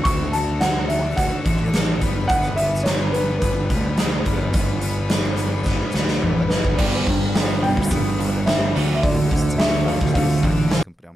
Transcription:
0.04 D2 D3 D4 F#4 A4 C#6, kick, closed hi-hat
0.32 D3 D4 F#4 A4 A5, closed hi-hat
0.61 D3 D4 F#4 A4 F#5, snare, closed hi-hat
0.88 D3 D4 F#4 A4 E5, closed hi-hat
1.17 D2 D3 D4 F#4 F#5, kick, closed hi-hat
1.21 A4
1.45 A1 D3 D4 F#4 A4, kick, closed hi-hat
1.74 D3 D4 F#4 A4, snare, closed hi-hat
2.01 G1 G3 B3 D4 B4, kick, closed hi-hat
2.28 G1 G3 B3 D4 B4 F#5, kick, closed hi-hat
2.56 G3 B3 D4 B4 E5, closed hi-hat
2.83 G3 B3 D4 B4 C#5, snare, closed hi-hat
3.12 G3 B3 D4 B4, closed hi-hat
3.16 B4
3.39 G1 G3 B3 D4 B4, kick, closed hi-hat
3.43 B4
3.70 D2 G3 B3 D4 B4, kick, closed hi-hat
3.98 G3 B3 D4 B4, snare, closed hi-hat
4.26 G1 G3 B3 D4 B4, kick, closed hi-hat
4.54 G1 G3 B3 D4 B4, kick, closed hi-hat
4.82 G3 B3 D4 B4, closed hi-hat
5.10 G3 B3 D4 B4, snare, closed hi-hat
5.37 G3 B3 D4 B4, closed hi-hat
5.66 G1 G3 B3 D4 B4, kick, snare
5.94 D2 G3 B3 D4 B4, snare
6.08 snare
6.22 A1 G3 B3 D4 B4, mid tom
6.48 G1 G3 D4 B4, snare
6.52 B3 B4
6.65 kick
6.77 G1 G2 G3 B3 D4 D5, kick, crash
7.07 G1 G3 D4, kick, open hi-hat
7.34 G3 B3 D4, snare, open hi-hat
7.62 G3 D4 G5, open hi-hat
7.77 D2, kick
7.91 G1 G3 B3 D4, kick, open hi-hat
8.19 G3 D4, open hi-hat
8.46 G3 D4 E5, snare, open hi-hat
8.75 D2 D3 D4 F4, open hi-hat
8.95 E5
9.02 D3 D4 D5, kick, open hi-hat
9.31 D2 D3 D4, kick, open hi-hat
9.58 D3 A3 D4 E5, snare, open hi-hat
9.86 D3 F3 D4 F5, open hi-hat
10.01 D2, kick
10.14 D2 D3 A3 D4 F5, kick, open hi-hat
10.43 A1 D3 D4, kick, open hi-hat
10.71 D3 F3 D4, snare, open hi-hat

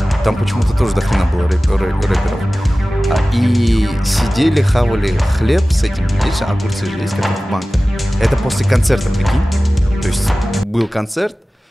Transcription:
Already playing: G1 D4 G4 C5 F5
0.11 G3, kick, clap, closed hi-hat
0.24 A#3, closed hi-hat
0.36 G2 G3
0.50 G2, closed hi-hat
0.62 G2, kick, closed hi-hat
0.75 G3
0.87 F1 G2
1.01 G2, closed hi-hat
1.13 D2 G2, kick, clap, closed hi-hat
1.38 G3
1.51 closed hi-hat
1.64 G1 G2, kick, closed hi-hat
1.77 G3
1.89 G1 G2
2.02 G2, closed hi-hat
2.14 G3, kick, clap, closed hi-hat
2.28 A#3, closed hi-hat
2.40 G2 G3
2.53 G2, closed hi-hat
2.65 G2, kick, closed hi-hat
2.79 G3
2.91 G1 G2 G4
3.04 G2 G4, closed hi-hat
3.16 G2, kick, clap, closed hi-hat
3.42 G3
3.55 closed hi-hat
3.67 G1 G2, kick, closed hi-hat
3.80 G3
3.92 G1 G2
4.06 G2, closed hi-hat
4.18 G3, kick, clap, closed hi-hat
4.31 A#3, closed hi-hat
4.43 G2 G3
4.57 G2, closed hi-hat
4.69 G2, kick, closed hi-hat
4.82 G3
4.94 F1 G2
5.07 G2, closed hi-hat
5.19 D2, kick, clap, closed hi-hat
5.45 G3
5.58 closed hi-hat
5.70 G1 G2, kick, closed hi-hat
5.84 G3, closed hi-hat
5.96 G1 G2
6.09 G2, closed hi-hat
6.21 G3 G5, kick, clap, closed hi-hat
6.35 A#3, closed hi-hat
6.47 G2 G3
6.60 G2, closed hi-hat
6.72 G2, closed hi-hat
6.85 G3, closed hi-hat
6.98 G2
7.11 G2, clap, closed hi-hat
7.23 G2, clap, closed hi-hat
7.36 closed hi-hat
7.48 G3
7.62 closed hi-hat
7.74 G1 G2 G3 F4 A#4, kick, closed hi-hat
7.87 G3 A#4
7.99 G1 G2, open hi-hat
8.13 G2, closed hi-hat
8.25 G3, kick, clap, closed hi-hat
8.38 A#3, closed hi-hat
8.50 G2 G3, open hi-hat
8.63 G2, closed hi-hat
8.75 G2, kick, closed hi-hat
8.89 G3
9.01 F1 G2, open hi-hat
9.14 G2, closed hi-hat
9.26 D2 G2, kick, clap, closed hi-hat
9.52 G3, open hi-hat
9.65 closed hi-hat
9.77 G1 G2, kick, closed hi-hat
9.91 G3
10.02 G1 G2, open hi-hat
10.16 G2, closed hi-hat
10.28 G3, kick, clap, closed hi-hat
10.41 A#3, closed hi-hat
10.53 G2 G3, open hi-hat

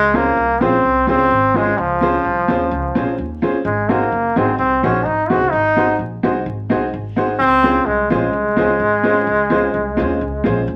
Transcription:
Already playing: C#2 G#3
0.14 A#3 C4 C#4 F4 G#4 C5
0.37 C2
0.61 A#1 C4 C#4 F4 G#4 C5
0.84 C2
1.07 C#2 C4 C#4 F4 G#4 C5
1.31 G#1
1.54 G#3 C4 C#4 F4 G#4 C5
1.78 C#2 F3
2.01 C4 C#4 F4 G#4 C5
2.25 C2
2.48 D#2 C4 C#4 F4 G#4 C5
2.71 C#2
2.95 A#1 C4 C#4 F4 G#4 C5
3.18 D#2
3.42 C4 C#4 F4 G#4 C5
3.65 G#1 G#3
3.89 A#3 C4 D#4 F#4 G#4 C5
4.12 F#1
4.36 G#1 C4 D#4 F#4 G#4 C5
4.58 C2 C4
4.83 A#1 C4 C#4 D#4 F#4 G#4 C5
5.05 G#1 D#4
5.30 C#2 C4 D#4 F#4 G#4 C5
5.51 G#1 D#4
5.77 C4 D#4 F#4 G#4 C5
5.99 A#1
6.23 C2 C4 D#4 F#4 G#4 C5
6.46 G#1
6.69 C2 C4 D#4 F#4 G#4 C5
6.93 G#1
7.16 C4 D#4 F#4 G#4 C5
7.39 C#2 C4
7.63 C4 C#4 F4 G#4 C5
7.86 C2 G#3
8.10 A#1 G#3 C4 C#4 F4 G#4 C5
8.33 C2
8.57 C#2 C4 C#4 F4 G#4 C5
8.80 G#1
9.03 C4 C#4 F4 G#4 C5
9.27 C#2
9.50 C4 C#4 F4 G#4 C5
9.74 C2
9.97 D#2 C4 C#4 F4 G#4 C5
10.21 C#2
10.44 A#1 C4 C#4 F4 G#4 C5
10.68 D#2

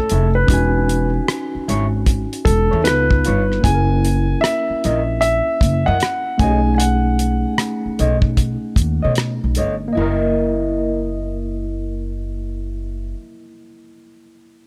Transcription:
Already playing: A3 C#4 E4 A4 G#5
0.09 F1 A3 E4 G#4, closed hi-hat
0.35 B4
0.47 E1 C#4 D#4, kick, closed hi-hat
0.51 F#4 G#5
0.89 closed hi-hat
1.28 cross-stick, closed hi-hat
1.55 muted upright bass stroke
1.68 G#1 E4 G#4 C#5, closed hi-hat
2.06 kick, closed hi-hat
2.33 closed hi-hat
2.45 E1 A4, kick, closed hi-hat
2.71 E2 E4 G#4 C#5
2.84 C#2 B3 D#4 F4 B4, cross-stick, closed hi-hat
3.11 kick
3.25 G1 F4 B4 C#5, closed hi-hat
3.52 cross-stick
3.61 F#1 A#3 C#4 G#5, kick, closed hi-hat
3.65 E4 G#4
3.75 A#4
4.05 closed hi-hat
4.41 E5, cross-stick, closed hi-hat
4.70 muted upright bass stroke
4.84 A#1 E4 A#4 D#5, closed hi-hat
5.21 E5, closed hi-hat
5.61 F#1, kick, closed hi-hat
5.86 F#2 E4 A#4 D#5 F#5
6.00 cross-stick, closed hi-hat
6.38 B1 A3 C#4 A4 G#5, kick, closed hi-hat
6.42 D#4 G4 C#5 D#5
6.51 G#4
6.74 F#5 G#5
6.80 closed hi-hat
7.19 closed hi-hat
7.58 cross-stick, closed hi-hat
7.86 muted upright bass stroke
7.99 B1 A4 C#5 D#5, closed hi-hat
8.22 kick
8.37 kick, closed hi-hat
8.76 D#2, kick, closed hi-hat
9.03 B2 A4 C#5 D#5
9.15 cross-stick, closed hi-hat
9.44 B1
9.55 G1 A4 C#5 D#5, closed hi-hat
9.88 A#3
9.93 E4 D#5
9.97 F#1 E4 A#4 D#5
10.02 A#4

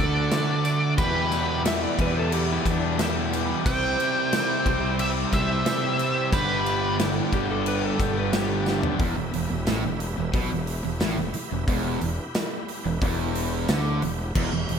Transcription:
Already playing: D3 A3 D4 F#4 A4 D5
0.00 D2 A3 D4 F#4
0.14 A3 D4 F#4
0.30 D3 A3 D4 F#4, snare, tambourine, crash
0.47 A3 D4 F#4
0.64 D3 A3 D4 F#4, tambourine, crash
0.80 A3 D4 F#4
0.97 E2 B2 E3 G3 B3 E4 G4 B4 E5, kick, tambourine, crash
1.01 E4
1.30 E3 G3 B3 G4, snare, tambourine, crash
1.47 E3 G3 B3 G4
1.64 E2 B2 E3 G3 B3 G4, snare, tambourine, crash
1.68 E5
1.84 D5
1.97 E2 E3 G3 B3 E4 G4, kick, crash
2.01 B4
2.14 E3 G3 B3 G4
2.19 A4
2.32 G4, tambourine, crash
2.52 E4
2.64 E2 E3 G3 B3 G4, kick, tambourine, crash
2.70 D4
2.81 E3 G3 B3 G4
2.97 E2 B2 E3 G3 B3 G4, snare, tambourine, crash
3.03 E4
3.15 E3 G3 B3 G4
3.32 E3 G3 B3 G4, tambourine, crash
3.49 E3 G3 B3 G4
3.65 C2 C3 E3 G3 C4 E4 G4 C5 E5 G5, kick, tambourine, crash
3.99 E3 G3 E4 G4, tambourine, crash
4.15 G3 E4 G4
4.32 C3 E3 G3 E4 G4, snare, tambourine, crash
4.65 C2 C3 E3 G3 C4 E4 G4, kick, crash
4.82 G3 E4 G4
4.99 C5 E5, tambourine, crash
5.31 C2 E3 G3 E4 G4 C5 E5, kick, tambourine, crash
5.47 G3 E4 G4
5.64 C3 E3 G3 E4 G4, snare, tambourine, crash
5.81 G3 E4 G4
5.98 E3 G3 E4 G4, tambourine, crash
6.14 G3 E4 G4
6.31 G1 G2 D3 G3 B3 D4 G4 B4 D5, kick, tambourine, crash
6.64 G3 B3 D4 G4, tambourine, crash
6.81 G3 B3 D4 G4
6.98 G2 D3 G3 B3 D4 G4, snare, tambourine, crash
7.02 E4
7.31 G1 G2 D3 G3 B3 D4 G4, kick, tambourine, crash
7.48 G3 B3 D4 G4 A4
7.66 B4, tambourine, crash
7.86 A4
7.98 G1 G3 B3 D4 G4, kick, tambourine, crash
8.14 G3 B3 D4 G4
8.19 B4
8.31 G2 D3 G3 B3 D4 G4, snare, tambourine, crash
8.36 G4
8.48 G3 B3 D4 G4
8.65 G3 B3 D4 G4, snare, tambourine
8.70 A3 B3
8.76 C4 D4
8.81 G3 B3 D4 E4 F4 G4, floor tom
8.86 G4 A4
8.92 B4 C5
8.98 E1 E2 B3 E4 G4 D5 E5, kick, open hi-hat
9.16 E1 E2
9.32 E1 E2, open hi-hat
9.49 E1 E2
9.67 A1 A2, snare, open hi-hat, tambourine
9.84 E1 E2
10.00 open hi-hat
10.17 E1 E2
10.33 B1 B2, kick, open hi-hat
10.51 E1 E2
10.67 open hi-hat
10.85 E1 E2
11.00 A1 A2, snare, open hi-hat, tambourine
11.17 E1 E2
11.34 muted overdriven electric guitar stroke, muted distorted electric guitar stroke, muted fingered electric bass stroke, open hi-hat
11.51 E1 E2
11.67 E1 E2 B3 E4 G4, kick, open hi-hat
12.01 E1 E2, open hi-hat
12.35 snare, open hi-hat, tambourine
12.68 open hi-hat
12.85 E1 E2
13.02 E1 E2, kick, open hi-hat
13.35 open hi-hat
13.68 D2 D3, snare, open hi-hat, tambourine
14.02 E1 E2, open hi-hat
14.35 E1 E2 B3 E4 G4 E5, kick, crash
14.52 E1 E2
14.69 E1 E2, open hi-hat

